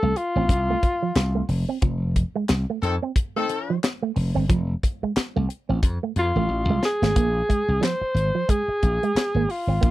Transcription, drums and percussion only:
0, 0, Header, 1, 2, 480
1, 0, Start_track
1, 0, Tempo, 666667
1, 1315, Time_signature, 4, 2, 24, 8
1, 7129, End_track
2, 0, Start_track
2, 0, Title_t, "Drums"
2, 116, Note_on_c, 9, 42, 76
2, 188, Note_off_c, 9, 42, 0
2, 354, Note_on_c, 9, 36, 94
2, 360, Note_on_c, 9, 42, 99
2, 426, Note_off_c, 9, 36, 0
2, 432, Note_off_c, 9, 42, 0
2, 597, Note_on_c, 9, 36, 84
2, 597, Note_on_c, 9, 42, 77
2, 669, Note_off_c, 9, 36, 0
2, 669, Note_off_c, 9, 42, 0
2, 831, Note_on_c, 9, 42, 76
2, 837, Note_on_c, 9, 38, 126
2, 837, Note_on_c, 9, 39, 88
2, 903, Note_off_c, 9, 42, 0
2, 909, Note_off_c, 9, 38, 0
2, 909, Note_off_c, 9, 39, 0
2, 1072, Note_on_c, 9, 46, 68
2, 1144, Note_off_c, 9, 46, 0
2, 1311, Note_on_c, 9, 42, 99
2, 1313, Note_on_c, 9, 36, 107
2, 1383, Note_off_c, 9, 42, 0
2, 1385, Note_off_c, 9, 36, 0
2, 1556, Note_on_c, 9, 36, 86
2, 1556, Note_on_c, 9, 42, 90
2, 1628, Note_off_c, 9, 36, 0
2, 1628, Note_off_c, 9, 42, 0
2, 1791, Note_on_c, 9, 42, 85
2, 1794, Note_on_c, 9, 38, 122
2, 1794, Note_on_c, 9, 39, 98
2, 1863, Note_off_c, 9, 42, 0
2, 1866, Note_off_c, 9, 38, 0
2, 1866, Note_off_c, 9, 39, 0
2, 2039, Note_on_c, 9, 42, 74
2, 2111, Note_off_c, 9, 42, 0
2, 2274, Note_on_c, 9, 36, 96
2, 2276, Note_on_c, 9, 42, 109
2, 2346, Note_off_c, 9, 36, 0
2, 2348, Note_off_c, 9, 42, 0
2, 2516, Note_on_c, 9, 42, 80
2, 2588, Note_off_c, 9, 42, 0
2, 2758, Note_on_c, 9, 42, 86
2, 2764, Note_on_c, 9, 38, 119
2, 2764, Note_on_c, 9, 39, 104
2, 2830, Note_off_c, 9, 42, 0
2, 2836, Note_off_c, 9, 38, 0
2, 2836, Note_off_c, 9, 39, 0
2, 2998, Note_on_c, 9, 46, 75
2, 3070, Note_off_c, 9, 46, 0
2, 3237, Note_on_c, 9, 36, 117
2, 3242, Note_on_c, 9, 42, 96
2, 3309, Note_off_c, 9, 36, 0
2, 3314, Note_off_c, 9, 42, 0
2, 3480, Note_on_c, 9, 36, 89
2, 3487, Note_on_c, 9, 42, 83
2, 3552, Note_off_c, 9, 36, 0
2, 3559, Note_off_c, 9, 42, 0
2, 3717, Note_on_c, 9, 42, 82
2, 3721, Note_on_c, 9, 38, 117
2, 3721, Note_on_c, 9, 39, 93
2, 3789, Note_off_c, 9, 42, 0
2, 3793, Note_off_c, 9, 38, 0
2, 3793, Note_off_c, 9, 39, 0
2, 3961, Note_on_c, 9, 42, 69
2, 4033, Note_off_c, 9, 42, 0
2, 4196, Note_on_c, 9, 36, 99
2, 4200, Note_on_c, 9, 42, 109
2, 4268, Note_off_c, 9, 36, 0
2, 4272, Note_off_c, 9, 42, 0
2, 4435, Note_on_c, 9, 42, 81
2, 4507, Note_off_c, 9, 42, 0
2, 4916, Note_on_c, 9, 38, 91
2, 4988, Note_off_c, 9, 38, 0
2, 5061, Note_on_c, 9, 38, 95
2, 5133, Note_off_c, 9, 38, 0
2, 5156, Note_on_c, 9, 36, 111
2, 5156, Note_on_c, 9, 42, 107
2, 5228, Note_off_c, 9, 36, 0
2, 5228, Note_off_c, 9, 42, 0
2, 5398, Note_on_c, 9, 36, 80
2, 5405, Note_on_c, 9, 42, 81
2, 5470, Note_off_c, 9, 36, 0
2, 5477, Note_off_c, 9, 42, 0
2, 5638, Note_on_c, 9, 42, 86
2, 5642, Note_on_c, 9, 38, 115
2, 5642, Note_on_c, 9, 39, 88
2, 5710, Note_off_c, 9, 42, 0
2, 5714, Note_off_c, 9, 38, 0
2, 5714, Note_off_c, 9, 39, 0
2, 5880, Note_on_c, 9, 42, 74
2, 5952, Note_off_c, 9, 42, 0
2, 6113, Note_on_c, 9, 36, 95
2, 6119, Note_on_c, 9, 42, 104
2, 6185, Note_off_c, 9, 36, 0
2, 6191, Note_off_c, 9, 42, 0
2, 6356, Note_on_c, 9, 36, 68
2, 6356, Note_on_c, 9, 42, 73
2, 6428, Note_off_c, 9, 36, 0
2, 6428, Note_off_c, 9, 42, 0
2, 6503, Note_on_c, 9, 42, 43
2, 6575, Note_off_c, 9, 42, 0
2, 6598, Note_on_c, 9, 42, 78
2, 6604, Note_on_c, 9, 38, 109
2, 6604, Note_on_c, 9, 39, 88
2, 6670, Note_off_c, 9, 42, 0
2, 6676, Note_off_c, 9, 38, 0
2, 6676, Note_off_c, 9, 39, 0
2, 6838, Note_on_c, 9, 46, 72
2, 6910, Note_off_c, 9, 46, 0
2, 7076, Note_on_c, 9, 36, 108
2, 7081, Note_on_c, 9, 42, 90
2, 7129, Note_off_c, 9, 36, 0
2, 7129, Note_off_c, 9, 42, 0
2, 7129, End_track
0, 0, End_of_file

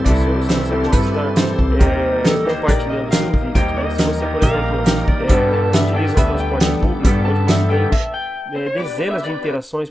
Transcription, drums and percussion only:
0, 0, Header, 1, 2, 480
1, 0, Start_track
1, 0, Tempo, 436364
1, 68, Time_signature, 4, 2, 24, 8
1, 10513, End_track
2, 0, Start_track
2, 0, Title_t, "Drums"
2, 62, Note_on_c, 9, 42, 70
2, 65, Note_on_c, 9, 36, 95
2, 172, Note_off_c, 9, 42, 0
2, 175, Note_off_c, 9, 36, 0
2, 540, Note_on_c, 9, 42, 64
2, 549, Note_on_c, 9, 38, 99
2, 650, Note_off_c, 9, 42, 0
2, 659, Note_off_c, 9, 38, 0
2, 913, Note_on_c, 9, 38, 30
2, 1017, Note_on_c, 9, 42, 66
2, 1023, Note_off_c, 9, 38, 0
2, 1024, Note_on_c, 9, 36, 89
2, 1127, Note_off_c, 9, 42, 0
2, 1134, Note_off_c, 9, 36, 0
2, 1153, Note_on_c, 9, 38, 30
2, 1263, Note_off_c, 9, 38, 0
2, 1496, Note_on_c, 9, 42, 67
2, 1506, Note_on_c, 9, 38, 117
2, 1606, Note_off_c, 9, 42, 0
2, 1616, Note_off_c, 9, 38, 0
2, 1747, Note_on_c, 9, 36, 77
2, 1857, Note_off_c, 9, 36, 0
2, 1985, Note_on_c, 9, 42, 66
2, 1989, Note_on_c, 9, 36, 113
2, 2095, Note_off_c, 9, 42, 0
2, 2099, Note_off_c, 9, 36, 0
2, 2470, Note_on_c, 9, 42, 67
2, 2480, Note_on_c, 9, 38, 112
2, 2580, Note_off_c, 9, 42, 0
2, 2590, Note_off_c, 9, 38, 0
2, 2727, Note_on_c, 9, 38, 29
2, 2837, Note_off_c, 9, 38, 0
2, 2953, Note_on_c, 9, 36, 98
2, 2957, Note_on_c, 9, 42, 67
2, 3063, Note_off_c, 9, 36, 0
2, 3067, Note_off_c, 9, 42, 0
2, 3430, Note_on_c, 9, 42, 70
2, 3440, Note_on_c, 9, 38, 110
2, 3540, Note_off_c, 9, 42, 0
2, 3550, Note_off_c, 9, 38, 0
2, 3671, Note_on_c, 9, 36, 85
2, 3781, Note_off_c, 9, 36, 0
2, 3907, Note_on_c, 9, 42, 61
2, 3909, Note_on_c, 9, 36, 103
2, 4017, Note_off_c, 9, 42, 0
2, 4019, Note_off_c, 9, 36, 0
2, 4381, Note_on_c, 9, 42, 64
2, 4391, Note_on_c, 9, 38, 104
2, 4491, Note_off_c, 9, 42, 0
2, 4501, Note_off_c, 9, 38, 0
2, 4858, Note_on_c, 9, 42, 60
2, 4866, Note_on_c, 9, 36, 95
2, 4968, Note_off_c, 9, 42, 0
2, 4976, Note_off_c, 9, 36, 0
2, 5345, Note_on_c, 9, 42, 71
2, 5355, Note_on_c, 9, 38, 114
2, 5455, Note_off_c, 9, 42, 0
2, 5465, Note_off_c, 9, 38, 0
2, 5585, Note_on_c, 9, 36, 91
2, 5695, Note_off_c, 9, 36, 0
2, 5821, Note_on_c, 9, 42, 73
2, 5825, Note_on_c, 9, 36, 103
2, 5931, Note_off_c, 9, 42, 0
2, 5935, Note_off_c, 9, 36, 0
2, 6305, Note_on_c, 9, 42, 69
2, 6315, Note_on_c, 9, 38, 103
2, 6415, Note_off_c, 9, 42, 0
2, 6425, Note_off_c, 9, 38, 0
2, 6681, Note_on_c, 9, 38, 33
2, 6786, Note_on_c, 9, 42, 70
2, 6788, Note_on_c, 9, 36, 107
2, 6791, Note_off_c, 9, 38, 0
2, 6896, Note_off_c, 9, 42, 0
2, 6898, Note_off_c, 9, 36, 0
2, 7262, Note_on_c, 9, 42, 78
2, 7272, Note_on_c, 9, 38, 123
2, 7372, Note_off_c, 9, 42, 0
2, 7382, Note_off_c, 9, 38, 0
2, 7509, Note_on_c, 9, 36, 83
2, 7619, Note_off_c, 9, 36, 0
2, 7749, Note_on_c, 9, 42, 72
2, 7751, Note_on_c, 9, 36, 114
2, 7859, Note_off_c, 9, 42, 0
2, 7861, Note_off_c, 9, 36, 0
2, 8229, Note_on_c, 9, 42, 71
2, 8239, Note_on_c, 9, 38, 113
2, 8339, Note_off_c, 9, 42, 0
2, 8349, Note_off_c, 9, 38, 0
2, 8715, Note_on_c, 9, 36, 89
2, 8715, Note_on_c, 9, 49, 83
2, 8825, Note_off_c, 9, 36, 0
2, 8825, Note_off_c, 9, 49, 0
2, 10513, End_track
0, 0, End_of_file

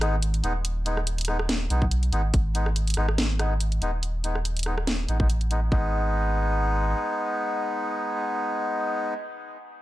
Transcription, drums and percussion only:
0, 0, Header, 1, 2, 480
1, 0, Start_track
1, 0, Tempo, 422535
1, 735, Time_signature, 4, 2, 24, 8
1, 11150, End_track
2, 0, Start_track
2, 0, Title_t, "Drums"
2, 16, Note_on_c, 9, 37, 74
2, 16, Note_on_c, 9, 42, 55
2, 129, Note_off_c, 9, 37, 0
2, 129, Note_off_c, 9, 42, 0
2, 256, Note_on_c, 9, 42, 82
2, 369, Note_off_c, 9, 42, 0
2, 386, Note_on_c, 9, 42, 38
2, 496, Note_off_c, 9, 42, 0
2, 496, Note_on_c, 9, 42, 54
2, 610, Note_off_c, 9, 42, 0
2, 735, Note_on_c, 9, 42, 80
2, 849, Note_off_c, 9, 42, 0
2, 976, Note_on_c, 9, 42, 55
2, 1089, Note_off_c, 9, 42, 0
2, 1105, Note_on_c, 9, 37, 50
2, 1215, Note_on_c, 9, 42, 78
2, 1219, Note_off_c, 9, 37, 0
2, 1328, Note_off_c, 9, 42, 0
2, 1345, Note_on_c, 9, 42, 50
2, 1375, Note_off_c, 9, 42, 0
2, 1375, Note_on_c, 9, 42, 65
2, 1417, Note_off_c, 9, 42, 0
2, 1417, Note_on_c, 9, 42, 82
2, 1455, Note_on_c, 9, 37, 49
2, 1531, Note_off_c, 9, 42, 0
2, 1568, Note_off_c, 9, 37, 0
2, 1584, Note_on_c, 9, 37, 68
2, 1694, Note_on_c, 9, 38, 116
2, 1694, Note_on_c, 9, 42, 81
2, 1697, Note_off_c, 9, 37, 0
2, 1807, Note_off_c, 9, 38, 0
2, 1807, Note_off_c, 9, 42, 0
2, 1935, Note_on_c, 9, 42, 51
2, 2048, Note_off_c, 9, 42, 0
2, 2065, Note_on_c, 9, 36, 102
2, 2174, Note_on_c, 9, 42, 80
2, 2179, Note_off_c, 9, 36, 0
2, 2288, Note_off_c, 9, 42, 0
2, 2304, Note_on_c, 9, 42, 36
2, 2414, Note_off_c, 9, 42, 0
2, 2414, Note_on_c, 9, 42, 54
2, 2528, Note_off_c, 9, 42, 0
2, 2655, Note_on_c, 9, 36, 119
2, 2655, Note_on_c, 9, 42, 74
2, 2768, Note_off_c, 9, 42, 0
2, 2769, Note_off_c, 9, 36, 0
2, 2895, Note_on_c, 9, 42, 52
2, 3009, Note_off_c, 9, 42, 0
2, 3025, Note_on_c, 9, 37, 48
2, 3135, Note_on_c, 9, 42, 78
2, 3138, Note_off_c, 9, 37, 0
2, 3249, Note_off_c, 9, 42, 0
2, 3266, Note_on_c, 9, 42, 49
2, 3296, Note_off_c, 9, 42, 0
2, 3296, Note_on_c, 9, 42, 62
2, 3339, Note_off_c, 9, 42, 0
2, 3339, Note_on_c, 9, 42, 77
2, 3376, Note_on_c, 9, 37, 48
2, 3453, Note_off_c, 9, 42, 0
2, 3489, Note_off_c, 9, 37, 0
2, 3505, Note_on_c, 9, 37, 70
2, 3615, Note_on_c, 9, 38, 117
2, 3615, Note_on_c, 9, 42, 76
2, 3619, Note_off_c, 9, 37, 0
2, 3729, Note_off_c, 9, 38, 0
2, 3729, Note_off_c, 9, 42, 0
2, 3856, Note_on_c, 9, 37, 67
2, 3856, Note_on_c, 9, 42, 50
2, 3970, Note_off_c, 9, 37, 0
2, 3970, Note_off_c, 9, 42, 0
2, 4095, Note_on_c, 9, 42, 77
2, 4209, Note_off_c, 9, 42, 0
2, 4225, Note_on_c, 9, 42, 35
2, 4337, Note_off_c, 9, 42, 0
2, 4337, Note_on_c, 9, 42, 50
2, 4450, Note_off_c, 9, 42, 0
2, 4576, Note_on_c, 9, 42, 68
2, 4690, Note_off_c, 9, 42, 0
2, 4817, Note_on_c, 9, 42, 51
2, 4930, Note_off_c, 9, 42, 0
2, 4946, Note_on_c, 9, 37, 46
2, 5057, Note_on_c, 9, 42, 70
2, 5060, Note_off_c, 9, 37, 0
2, 5171, Note_off_c, 9, 42, 0
2, 5187, Note_on_c, 9, 42, 46
2, 5217, Note_off_c, 9, 42, 0
2, 5217, Note_on_c, 9, 42, 58
2, 5260, Note_off_c, 9, 42, 0
2, 5260, Note_on_c, 9, 42, 73
2, 5296, Note_on_c, 9, 37, 47
2, 5373, Note_off_c, 9, 42, 0
2, 5410, Note_off_c, 9, 37, 0
2, 5426, Note_on_c, 9, 37, 66
2, 5537, Note_on_c, 9, 38, 113
2, 5537, Note_on_c, 9, 42, 71
2, 5539, Note_off_c, 9, 37, 0
2, 5650, Note_off_c, 9, 38, 0
2, 5650, Note_off_c, 9, 42, 0
2, 5777, Note_on_c, 9, 42, 47
2, 5890, Note_off_c, 9, 42, 0
2, 5906, Note_on_c, 9, 36, 106
2, 6016, Note_on_c, 9, 42, 73
2, 6020, Note_off_c, 9, 36, 0
2, 6130, Note_off_c, 9, 42, 0
2, 6146, Note_on_c, 9, 42, 33
2, 6256, Note_off_c, 9, 42, 0
2, 6256, Note_on_c, 9, 42, 49
2, 6370, Note_off_c, 9, 42, 0
2, 6496, Note_on_c, 9, 36, 108
2, 6610, Note_off_c, 9, 36, 0
2, 11150, End_track
0, 0, End_of_file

